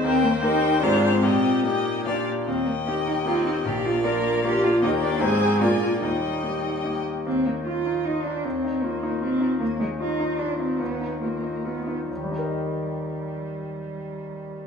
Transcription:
<<
  \new Staff \with { instrumentName = "Violin" } { \time 3/4 \key ees \major \tempo 4 = 149 g''4 g''4 f''4 | g''4 g''4 f''8 r8 | g''2. | f''2. |
g''4 aes''4 aes''4 | g''2~ g''8 r8 | r2. | r2. |
r2. | r2. | r2. | r2. | }
  \new Staff \with { instrumentName = "Violin" } { \time 3/4 \key ees \major bes'4 bes'4 c''4 | ees''4 ees''4 d''8 r8 | ees''2. | d''2. |
ees''8 d''8 c''4 d''4 | ees''2~ ees''8 r8 | r2. | r2. |
r2. | r2. | r2. | r2. | }
  \new Staff \with { instrumentName = "Grand piano" } { \time 3/4 \key ees \major ees,4 <ees' g' bes'>4 <aes, c' f' aes'>4 | bes,4 <bes ees' g'>4 <bes, bes d' f'>4 | ees,4 <bes ees' g'>4 <bes ees' g'>4 | bes,,4 <bes d' f'>4 <bes d' f'>4 |
<ees, bes ees' g'>4 <aes, c' ees' aes'>4 <bes, bes d' aes'>4 | ees,4 <bes ees' g'>4 <bes ees' g'>4 | ees,8 ees'8 f'8 ees'8 f'8 ees'8 | ees,8 ees'8 f'8 ees'8 f'8 ees'8 |
ees,8 ees'8 f'8 ees'8 f'8 ees'8 | ees,8 ees'8 f'8 ees'8 f'8 ees'8 | <ees, ees g ees' bes' ees''>2.~ | <ees, ees g ees' bes' ees''>2. | }
  \new Staff \with { instrumentName = "Cello" } { \time 3/4 \key ees \major c'8 bes8 ees'4 d'8. c'16 | c'4 bes4. r8 | c'8 bes8 g'8 ees'8 f'8 ees'8 | g'8 f'8 bes'4 g'8 f'8 |
ees'8 d'8 aes'4 f'4 | ees'2 r4 | c'8 bes8 f'4 ees'8 d'8 | c'4 bes4 c'4 |
bes8 aes8 ees'4 d'8 c'8 | ces'4 bes4 ces'4 | g2.~ | g2. | }
  \new Staff \with { instrumentName = "Viola" } { \time 3/4 \key ees \major c''2. | g'2~ g'8 r8 | r4 bes4 c'4 | bes2. |
bes4 c'4 bes4 | g2~ g8 r8 | r2. | r2. |
r2. | r2. | r2. | r2. | }
>>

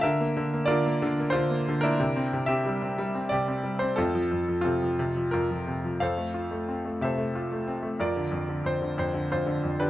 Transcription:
<<
  \new Staff \with { instrumentName = "Grand piano" } { \time 3/4 \key f \major \tempo 4 = 91 << { e''4 d''4 c''8. bes'16~ | bes'8. e''4~ e''16 d''8. c''16 | a'4 f'4 bes'4 | f''4. e''4 r8 |
d''4 c''8 c''8 c''8. b'16 | } \\ { bes'4 <f' bes'>4 f'8. <d' e'>16~ | <d' e'>8. g'4~ g'16 g'4 | <c' f'>4 <c' a'>4 f'4 | <a' c''>4. <a' c''>4. |
<f' bes'>4. r8 f'8. <d' g'>16 | } >> }
  \new Staff \with { instrumentName = "Grand piano" } { \clef bass \time 3/4 \key f \major d16 bes16 d16 bes16 d16 bes16 d16 bes16 d16 bes16 d16 bes16 | c16 c'16 c16 c'16 g16 c'16 g16 c'16 c16 c'16 g16 c'16 | f,16 f16 f,16 f16 c16 f16 c16 f16 f,16 f16 c16 f16 | f,16 a16 f'16 a16 c'16 a16 c16 a16 f'16 a16 c'16 a16 |
f,16 d16 f,16 d16 f,16 d16 f,16 d16 f,16 d16 f,16 d16 | }
>>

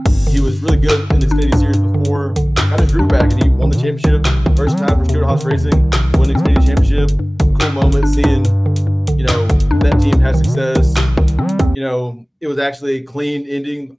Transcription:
<<
  \new Staff \with { instrumentName = "Synth pluck" } { \clef bass \time 4/4 \key g \minor \tempo 4 = 143 g,8 d8 g,8 d8 g,8 d8 d'8 d'8 | g,8 d8 g,8 d8 g,8 d8 d'8 d'8 | c8 ees8 c8 ees8 c8 ees8 c'8 c'8 | c8 ees8 c8 ees8 c8 ees8 c'8 c'8 |
g,8 d8 g,8 d8 g,8 d8 d'8 d'8 | g,8 d8 g,8 d8 g,8 d8 d'8 d'8 | c8 ees8 c8 ees8 c8 ees8 c'8 c'8 | }
  \new Staff \with { instrumentName = "808-style bass" } { \clef bass \time 4/4 \key g \minor g,,4 r8 g,,8 r8 g,,8. bes,,16 g,8~ | g,4. bes,,8 g,8 g,,8 g,16 g,,16 g,8 | c,8. c16 r8 c,8. bes,,16 c,8 g8 ees,8~ | ees,8 ees8 ees,8 c,8 bes,,16 c,16 c,8 g16 c,16 c,8 |
g,,4 r8 g,,8 r8 g,,8. bes,,16 g,8~ | g,4. bes,,8 g,8 g,,8 g,16 g,,16 g,8 | c,8. c16 r8 c,8. bes,,16 c,8 g8 ees,8 | }
  \new DrumStaff \with { instrumentName = "Drums" } \drummode { \time 4/4 <cymc hh bd>8. hh16 r8 <hh bd>8 <hc hh sn>8 bd16 hh16 r16 hh16 <hh bd>8 | hh8. hh16 r8 hh8 <hc hh sn>8 <hh bd>16 hh16 r16 bd16 bd16 hh16 | <hh bd>8. hh16 r8 <hh bd>8 <hc hh sn>8 bd16 hh16 r16 hh16 <hh bd>8 | hh8. hh16 ss8 <hh bd>8 <hc hh sn>8 <hh bd>16 hh16 r16 bd16 bd16 hh16 |
<hh bd>8. hh16 r8 <hh bd>8 <hc hh sn>8 bd16 hh16 r16 hh16 <hh bd>8 | hh8. hh16 r8 hh8 <hc hh sn>8 <hh bd>16 hh16 r16 bd16 bd16 hh16 | <hh bd>8. hh16 r8 <hh bd>8 <hc hh sn>8 bd16 hh16 r16 hh16 <hh bd>8 | }
>>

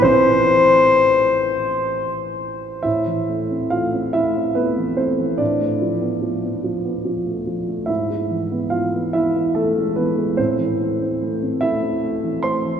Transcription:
<<
  \new Staff \with { instrumentName = "Alto saxophone" } { \time 6/8 \key a \minor \tempo 4. = 48 c''2~ c''16 r8. | r2. | r2. | r2. |
r2. | }
  \new Staff \with { instrumentName = "Grand piano" } { \time 6/8 \key a \minor <c' c''>4. r4. | <e' e''>4 <f' f''>8 <e' e''>8 <b b'>8 <c' c''>8 | <d' d''>2~ <d' d''>8 r8 | <e' e''>4 <f' f''>8 <e' e''>8 <a a'>8 <b b'>8 |
<c' c''>4. <e' e''>4 <c'' c'''>8 | }
  \new Staff \with { instrumentName = "Grand piano" } { \clef bass \time 6/8 \key a \minor <a,, a, e e'>2. | a,16 e16 a16 c'16 a16 c'16 a16 c'16 a16 e16 a16 e16 | a,16 a16 f16 b16 f16 b16 f16 b16 f16 a16 f16 a16 | gis,16 gis16 e16 b16 e16 b16 e16 b16 e16 gis16 e16 gis16 |
a,16 e16 a16 c'16 a16 c'16 a16 c'16 a16 e16 a16 e16 | }
>>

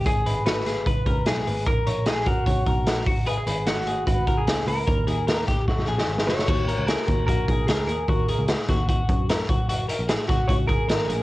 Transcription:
<<
  \new Staff \with { instrumentName = "Clean electric guitar" } { \time 4/4 \key gis \minor \tempo 4 = 150 gis'4 b'4 b'4 gis'4 | ais'4 gis'8 fis'2 r8 | b'16 gis'8. fis'4 fis'8. gis'8. ais'8~ | ais'4. r2 cis''8~ |
cis''4 ais'4 ais'4 gis'8 ais'8~ | ais'4 r2. | r4 gis'8 fis'8 cis''8 ais'4. | }
  \new Staff \with { instrumentName = "Clean electric guitar" } { \time 4/4 \key gis \minor gis'8 b'8 fis'8 gis'8 b'8 ais'8 gis'8 b'8 | ais'8 cis''8 gis'8 ais'8 cis''8 ais'4 fis'8 | gis'8 b'8 fis'8 gis'8 b'8 ais'8 gis'8 b'8 | ais'8 gis'8 ais'8 g'8 fis'8 gis'4 fis'8 |
fis'8 ais'8 gis'8 fis'8 fis'8 gis'8 ais'8 gis'8 | fis'8 gis'4 fis'8 fis'4 ais'8 fis'8 | fis'8 ais'8 gis'8 fis'8 fis'8 gis'8 ais'8 gis'8 | }
  \new Staff \with { instrumentName = "Picked electric bass" } { \clef bass \time 4/4 \key gis \minor gis,,8 gis,,4. fis,,8 cis,8 b,,8 gis,,8 | ais,,8 ais,,4. cis,8 b,,8 ais,,8 gis,,8~ | gis,,8 gis,,4. gis,,8 fis,,8 cis,8 cis,8 | dis,8 dis,4. fis,,8 ais,,8 gis,,8 fis,,8 |
dis,8. cis,8 r16 dis,8 ais,,8 b,,8 cis,8 dis,8 | dis,8. cis,8 r16 dis,4 fis,4 fis,,8~ | fis,,8. ais,,8 r16 fis,,8 cis,8 fis,,8 gis,,8 ais,,8 | }
  \new DrumStaff \with { instrumentName = "Drums" } \drummode { \time 4/4 <hh bd>8 hh8 <hh sn>8 <hh sn>8 <hh bd>8 <hh bd>8 <hh sn>8 hho8 | <hh bd>8 hh8 <hh sn>8 <hh bd>8 <hh bd>8 <hh bd>8 <hh sn>8 <hho bd>8 | hh8 hh8 <hh sn>8 hh8 <hh bd>8 <hh bd>8 <hh sn>8 hho8 | <hh bd>8 hh8 <hh sn>8 <hh bd sn>8 <bd sn>16 sn8 sn16 r16 sn16 sn16 sn16 |
<cymc bd>8 hh8 <hh sn>8 <hh bd>8 <hh bd>8 <hh bd>8 <hh sn>8 hh8 | <hh bd>8 hh8 <hh sn>8 <hh bd sn>8 <hh bd>8 <hh bd>8 <hh sn>8 <hh bd>8 | hh8 hh8 <hh sn>8 <hh bd sn>8 <hh bd>8 <hh bd>8 <hh sn>8 hh8 | }
>>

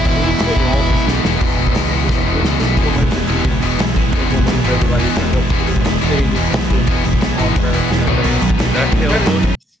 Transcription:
<<
  \new Staff \with { instrumentName = "Lead electric guitar" } { \time 4/4 \key e \major \tempo 4 = 176 <e' e''>2. r4 | r1 | r1 | r1 |
r1 | r1 | r1 | }
  \new Staff \with { instrumentName = "Overdriven electric guitar" } { \time 4/4 \key e \major <e gis b e'>8 <e gis b e'>8 <e gis b e'>8 <e gis b e'>8 <e gis b e'>8 <e gis b e'>8 <e gis b e'>8 <e gis b e'>8 | r1 | <e gis b e'>8 <e gis b e'>8 <e gis b e'>8 <e gis b e'>8 <e gis b e'>8 <e gis b e'>8 <e gis b e'>8 <e gis b e'>8 | <e gis b e'>8 <e gis b e'>8 <e gis b e'>8 <e gis b e'>8 <e gis b e'>8 <e gis b e'>8 <e gis b e'>8 <e gis b e'>8 |
<e gis b e'>8 <e gis b e'>8 <e gis b e'>8 <e gis b e'>8 <e gis b e'>8 <e gis b e'>8 <e gis b e'>8 <e gis b e'>8 | <e gis b e'>8 <e gis b e'>8 <e gis b e'>8 <e gis b e'>8 <e gis b e'>8 <e gis b e'>8 <e gis b e'>8 <b, dis fis b dis' b'>8 | <b, dis fis b dis' b'>8 <b, dis fis b dis' b'>8 <b, dis fis b dis' b'>8 <b, dis fis b dis' b'>8 <b, dis fis b dis' b'>8 <b, dis fis b dis' b'>8 <b, dis fis b dis' b'>8 <b, dis fis b dis' b'>8 | }
  \new Staff \with { instrumentName = "Overdriven electric guitar" } { \clef bass \time 4/4 \key e \major <e gis b e'>8 <e gis b e'>8 <e gis b e'>8 <e gis b e'>8 <e gis b e'>8 <e gis b e'>8 <e gis b e'>8 <e gis b e'>8 | <e gis b e'>8 <e gis b e'>8 <e gis b e'>8 <e gis b e'>8 <e gis b e'>8 <e gis b e'>8 <e gis b e'>8 <e gis b e'>8 | <e gis b>8 <e gis>8 <e gis>8 <e gis b>8 <e gis>8 <e gis b>8 <e gis>8 <e gis>8 | <e gis b>8 <e gis>8 <e gis>8 <e gis b>8 <e gis>8 <e gis b>8 <e gis>8 <e gis>8 |
<e gis b>8 <e gis>8 <e gis>8 <e gis b>8 <e gis>8 <e gis b>8 <e gis>8 <e gis>8 | <e gis b>8 <e gis>8 <e gis>8 <e gis b>8 <e gis>8 <e gis b>8 <e gis>8 <b, dis fis>8 | <b, dis fis>8 <b, dis>8 <b, dis>8 <b, dis fis>8 <b, dis>8 <b, dis fis>8 <b, dis>8 <b, dis>8 | }
  \new Staff \with { instrumentName = "Distorted electric guitar" } { \clef bass \time 4/4 \key e \major <e, b, e>8 <e, b, e>8 <e, b, e>8 <e, b, e>8 <e, b, e>8 <e, b, e>8 <e, b, e>8 <e, b, e>8 | <e, b, e>8 <e, b, e>8 <e, b, e>8 <e, b, e>8 <e, b, e>8 <e, b, e>8 <e, b, e>8 <e, b, e>8 | <e, b, e>8 <e, b,>8 <e, b,>8 <e, b, e>8 <e, b,>8 <e, b, e>8 <e, b,>8 <e, b,>8 | <e, b, e>8 <e, b,>8 <e, b,>8 <e, b, e>8 <e, b,>8 <e, b, e>8 <e, b,>8 <e, b,>8 |
<e, b, e>8 <e, b,>8 <e, b,>8 <e, b, e>8 <e, b,>8 <e, b, e>8 <e, b,>8 <e, b,>8 | <e, b, e>8 <e, b,>8 <e, b,>8 <e, b, e>8 <e, b,>8 <e, b, e>8 <e, b,>8 <b, fis b>8 | <b, fis b>8 <b, fis>8 <b, fis>8 <b, fis b>8 <b, fis>8 <b, fis b>8 <b, fis>8 <b, fis>8 | }
  \new Staff \with { instrumentName = "Picked electric bass" } { \clef bass \time 4/4 \key e \major e,,8 e,,8 e,,8 e,,8 e,,4 b,,8 e,,8 | e,,8 e,,8 cis,4 e,,8 e,,8 cis,8 b,,8 | e,,8 e,,8 e,,8 e,,8 cis,8 e,,8 b,,4 | e,,8 e,,8 b,,8 gis,,8 e,,4 e,,4 |
e,,8 e,,8 e,,8 e,,8 cis,8 e,,8 b,,4 | e,,8 e,,8 b,,8 gis,,8 e,,4 e,,8 b,,8 | b,,8 b,,8 b,,8 b,,8 a,8 b,,8 fis,4 | }
  \new DrumStaff \with { instrumentName = "Drums" } \drummode { \time 4/4 <hho bd>4 <hho sn>8 bd8 <hho bd>8 bd8 sn8 sn8 | <hho bd>8. bd16 <hho sn>4 <bd sn>4 sn8 sn8 | <hho bd>8 hho16 bd16 <hho sn>8 hho8 <hho bd>8 hho8 <hho sn>8 <hho bd>8 | <hho bd>8 hho16 bd16 <hho sn>8 hho8 <hho bd>8 hho8 <hho sn>8 <hho bd>8 |
<hho bd>8 hho16 bd16 <hho sn>8 hho8 <hho bd>8 hho8 <hho sn>8 <hho bd>8 | <hho bd>8 hho16 bd16 <hho sn>8 hho8 <hho bd>8 hho8 sn8 tomfh8 | hho8 hho16 bd16 <hho sn>8 hho8 <hho bd>8 hho8 <hho sn>8 <hho bd>8 | }
>>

